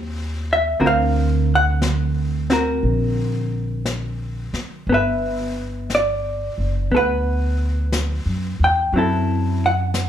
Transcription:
Already playing: upright bass D#2, hollow-body jazz guitar A3 C4 G4 C5
0.53 hollow-body jazz guitar E5
0.80 upright bass D2, hollow-body jazz guitar D3 C4 F#4 A#4, brush sweep
0.86 hollow-body jazz guitar C5 F5
1.55 hollow-body jazz guitar F#5
1.82 brush sweep, snare, hi-hat pedal
2.50 hollow-body jazz guitar C4 F#4 A#4, snare
2.83 upright bass A#1, brush sweep
3.86 brush sweep, snare, hi-hat pedal
4.53 muted upright bass stroke, snare
4.87 upright bass G1, hollow-body jazz guitar B3, brush sweep
4.94 hollow-body jazz guitar B4 E5
5.90 brush sweep, snare, hi-hat pedal
5.95 hollow-body jazz guitar D5
6.58 upright bass F#1
6.91 upright bass D2, hollow-body jazz guitar B3 A4, brush sweep
6.96 hollow-body jazz guitar B4 F#5
7.92 brush sweep, snare, hi-hat pedal
8.26 upright bass F#2
8.60 upright bass E2
8.64 hollow-body jazz guitar G5
8.92 upright bass F#2, hollow-body jazz guitar F#3 C4, brush sweep
8.97 hollow-body jazz guitar E4 A4
9.66 hollow-body jazz guitar F#5
9.94 brush sweep, snare, hi-hat pedal

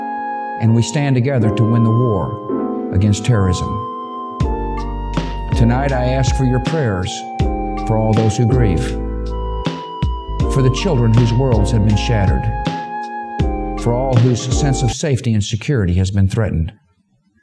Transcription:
Already playing: upright piano A#3 C#4 F4 G#4 C5, flute G#5
0.67 flute A#5
1.39 upright piano G3 D#4 F4, flute C6
1.43 upright piano G#3 G4 C5
2.49 upright piano A3 C4
2.54 upright piano E4 G4
2.59 upright piano B3
3.32 flute C6
4.40 sub bass G1, upright piano A#3 D4 F4 G4, flute A5, kick, closed hi-hat, shaker
4.45 upright piano A4
4.51 upright piano A#4
4.77 high woodblock, shaker
4.79 flute A#5, shaker
5.14 snare, closed hi-hat, shaker
5.50 sub bass A#1, upright piano A#3 C#4, kick, shaker
5.53 upright piano F4 G#4, shaker
5.60 upright piano C5
5.89 flute G#5, closed hi-hat, shaker
6.26 sub bass G#1, kick, shaker
6.65 snare, closed hi-hat, shaker
7.02 shaker
7.07 flute G5
7.39 sub bass F1, upright piano G#3 D#4 F4, kick, closed hi-hat, shaker
7.43 upright piano G4 C5
7.77 high woodblock, shaker
8.13 snare, closed hi-hat, shaker
8.49 sub bass A1, upright piano A3 C4, kick, shaker
8.54 upright piano E4 G4
8.59 upright piano B4
8.89 closed hi-hat, shaker
9.26 flute B5, shaker
9.65 snare, closed hi-hat, shaker
10.02 kick, shaker
10.27 sub bass G#1
10.39 sub bass G1, upright piano A#3 D4 F4 G4, flute C6, kick, closed hi-hat, shaker
10.44 upright piano A#4
10.77 high woodblock, shaker
10.79 flute A#5, shaker
11.14 snare, closed hi-hat, shaker
11.50 sub bass A#1, upright piano A#3 C#4, kick, shaker
11.54 upright piano F4 G#4, shaker
11.59 upright piano C5
11.89 flute G#5, closed hi-hat, shaker
12.26 sub bass G#1, kick, shaker
12.65 snare, closed hi-hat, shaker
13.02 shaker
13.03 shaker
13.38 sub bass F1, upright piano G#3 D#4 F4, flute G5, kick, closed hi-hat, shaker
13.43 upright piano G4 C5
13.77 flute F5, closed hi-hat, high woodblock, shaker
14.13 snare, closed hi-hat, shaker
14.40 snare, high woodblock
14.49 sub bass G1, upright piano A#3 D4, kick, high woodblock, shaker
14.53 upright piano F4 G4, flute G5, shaker
14.59 upright piano A4
14.88 closed hi-hat

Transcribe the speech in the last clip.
And we stand together to win the war against terrorism. Tonight I ask for your prayers for all those who grieve, for the children whose worlds have been shattered, for all whose sense of safety and security has been threatened.